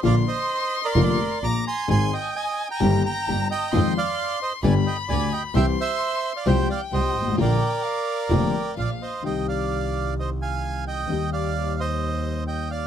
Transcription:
X:1
M:4/4
L:1/16
Q:1/4=130
K:Bbmix
V:1 name="Violin"
c'12 b4 | a8 b8 | c'8 =b8 | c'8 g8 |
g4 f4 g4 f4 | [K:Cm] z16 | z16 |]
V:2 name="Bandoneon"
[df]2 [ce]4- [ce] [Bd]4- [Bd] [bd']2 [ac']2 | [ac']2 [eg]2 [ea]3 [gb]3 [gb]4 [eg]2- | [eg]2 [df]4 [ce]2 [da]2 [eg]2 [da]2 [eg]2 | [=eg]2 [ce]4- [ce] [df] [cg]2 [df]2 [c_e]4 |
[Bd]12 [df]2 [ce]2 | [K:Cm] [eg]2 [df]6 [ce]2 [fa]4 [eg]2- | [eg]2 [df]4 [ce]6 [eg]2 [df]2 |]
V:3 name="String section"
[DFB]2 z6 [DFB]2 z2 [DFB]2 z2 | [CEA]2 z6 [B,EG]2 z2 [B,EG]2 z2 | [A,EF]2 z6 [=B,DG]2 z2 [B,DG]2 z2 | [C=EG]2 z6 [A,FG]2 z2 [A,FG]2 z2 |
[B,DF]2 z6 [B,DF]2 z2 [B,DF]2 z2 | [K:Cm] z16 | z16 |]
V:4 name="Grand piano" clef=bass
[B,,,B,,D,F,B,F]2 z6 [F,,,F,,D,F,B,F]2 z2 [B,,,B,,]2 z2 | [A,,,A,,E,A,CA]2 z6 [G,,,G,,E,G,B,G]2 z2 [G,,,G,,]2 z2 | [F,,E,F,A,CF]2 z6 [G,,,G,,D,G,=B,G]2 z2 [D,,D,]2 z2 | [C,,C,=E,G,CG]2 z6 [C,,C,F,A,CG]2 z2 [C,,C,]2 z/2 G,,,/2 A,,,/2 =A,,,/2 |
[B,,,B,,D,F,B,F]2 z6 [F,,,F,,D,F,B,F]2 z2 [B,,,B,,]2 z2 | [K:Cm] [C,,C,E,G,CE]16 | [E,,E,G,B,G]16 |]
V:5 name="Double bass" clef=bass
B,,,2 z6 F,,,2 z2 B,,,2 z2 | A,,,2 z6 G,,,2 z2 G,,,2 z2 | F,,2 z6 G,,,2 z2 D,,2 z2 | C,,2 z6 C,,2 z2 C,,2 A,,,2 |
B,,,2 z6 F,,,2 z2 B,,,2 z2 | [K:Cm] C,,16 | E,,16 |]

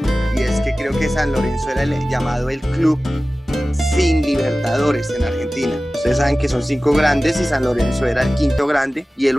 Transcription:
X:1
M:4/4
L:1/8
Q:"Swing" 1/4=140
K:Am
V:1 name="Steel-string acoustic guitar"
c e2 c B2 A G | A2 z6 | c f2 d c c2 B- | B B2 d4 z |
e c2 d e2 d c |]
V:2 name="Steel-string acoustic guitar"
[E,G,CEA] z [E,G,CEA] z [E,G,CEA] z [E,G,CEA] z | [F,CDA] z [F,CDA] z [F,CDA] z [F,CDA] z | [D,F,CDA] z [D,F,CDA] z [D,F,CDA] z [D,F,CDA] z | [E,B,D^G] z [E,B,DG] z [E,B,DG] z [E,B,DG] z |
[E,G,CEA] z [E,G,CEA] z [E,G,CEA] z [E,G,CEA] z |]
V:3 name="Upright bass" clef=bass
A,,,4 E,,,4 | F,,,4 C,,4 | D,,4 A,,,4 | E,,4 C,,2 B,,,2 |
A,,,2 A,,,2 B,,,2 C,,2 |]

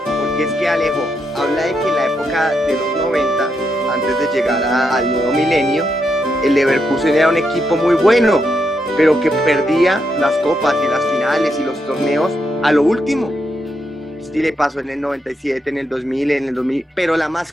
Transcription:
X:1
M:3/4
L:1/16
Q:"Swing" 1/4=136
K:Ddor
V:1 name="Accordion"
d8- d2 z2 | B3 A d3 f e2 d2 | c2 e2 d3 c c2 c2 | B3 d e3 f e4 |
g4 e2 d2 c4 | B3 A d3 f e2 d2 | B2 e2 d3 c B2 B2 | A3 G c3 e d2 c2 |
d8 z4 | z12 | z12 |]
V:2 name="Steel-string acoustic guitar"
[D,,A,,D,A,DF]4 [D,A,DF]4 [D,A,DF]2 [D,A,DF]2 | [D,,A,,D,A,DF]4 [D,A,DF]4 [D,A,DF]4 | [E,G,CG]4 [E,G,CG]2 [E,G,CG]2 [E,G,CG]2 [E,G,CG]2 | [E,G,B,G]4 [E,G,B,G]2 [E,G,B,G]2 [E,G,B,G]2 [E,G,B,G]2 |
[C,E,G,CG]4 [E,G,CG]4 [E,G,CG]2 [E,G,CG]2 | [D,,A,,D,A,DF]4 [D,A,DF]2 [D,A,DF]2 [D,A,DF]2 [D,A,DF]2 | [G,B,DG]4 [G,B,DG]4 [G,B,DG]2 [G,B,DG]2 | [C,E,G,CG]4 [E,G,CG]2 [E,G,CG]2 [E,G,CG]2 [E,G,CG]2 |
[D,,A,,D,A,DF]4 [D,A,DF]2 [D,A,DF]2 [D,A,DF]2 [D,A,DF]2 | [D,,A,,D,A,DF]12- | [D,,A,,D,A,DF]12 |]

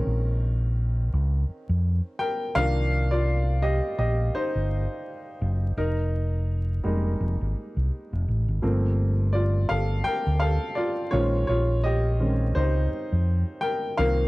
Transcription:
X:1
M:4/4
L:1/16
Q:"Swing 16ths" 1/4=84
K:Bbmix
V:1 name="Upright piano"
B2 z8 z2 [Bg]2 [Bf]2- | [Bf] [Fd]3 [Ge]2 [Ge]2 [Ec]8 | [EB]12 z4 | z4 [Fd]2 [=Af]2 [Bg]2 [Af]2 [Fd]2 [F_d]2 |
[F_d]2 [Ge]4 [Ec]6 [Bg]2 [Bf]2 |]
V:2 name="Upright piano"
[E,A,C_D]4 z8 z2 [E,F,B,=D]2- | [E,F,B,D]4 z12 | z6 [G,A,B,E]8- [G,A,B,E]2 | [F,=A,B,C]2 z12 [E,_A,_Dc]2 |
z4 [E,A,C_D]2 z8 [E,F,B,C]2 |]
V:3 name="Fingered electric bass" clef=bass
B,,,6 _D,,2 z F,,2 z3 C,,2- | C,,6 B,,,2 z G,,,2 z3 ^F,,,2 | F,,,6 F,,,2 F,,, A,,, z C,, z F,,, =A,,, _A,,, | G,,,6 G,,,2 z D,,2 z3 B,,,2 |
B,,,6 _D,,2 z F,,2 z3 C,,2 |]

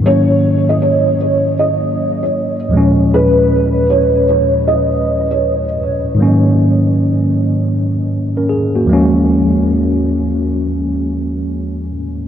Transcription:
X:1
M:4/4
L:1/16
Q:"Swing 16ths" 1/4=78
K:D#m
V:1 name="Felt piano"
c3 d c2 c2 d3 c2 z3 | B4 c2 c2 d3 c2 z3 | z16 | z16 |]
V:2 name="Tine electric piano"
z16 | z16 | z8 z3 [CA] G [A,F]2 z | z16 |]
V:3 name="Tine electric piano" clef=bass
[G,,D,F,A,C]12- [G,,D,F,A,C]2 [D,,A,,E,G,C]2- | [D,,A,,E,G,C]12- [D,,A,,E,G,C]2 z2 | [G,,D,F,A,C]12- [G,,D,F,A,C]2 [D,,E,G,A,C]2- | [D,,E,G,A,C]12- [D,,E,G,A,C]2 z2 |]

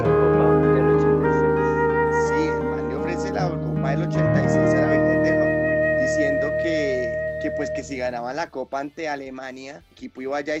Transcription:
X:1
M:3/4
L:1/16
Q:1/4=41
K:Eb
V:1 name="Flute"
A4 B6 z2 | e12 |]
V:2 name="Harp"
[E,,CGc] A, C D G A G D C A, E, A, | [E,,B,,G,B,EF]12 |]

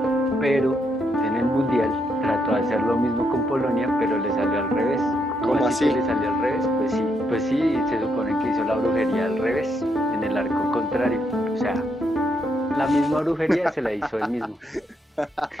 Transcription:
X:1
M:4/4
L:1/16
Q:1/4=109
K:Ddor
V:1 name="Felt piano"
C2 A,2 C C2 E D2 C2 D D2 C | D2 B,2 D D2 E D2 C2 D D2 C | D2 B,2 D D2 E D2 C2 D D2 C | C2 A,2 C C2 E D2 C2 D D2 C |
C2 A,2 C C2 E D2 C2 D D2 C | B,2 A,2 B, B,2 E D2 C2 D D2 C |]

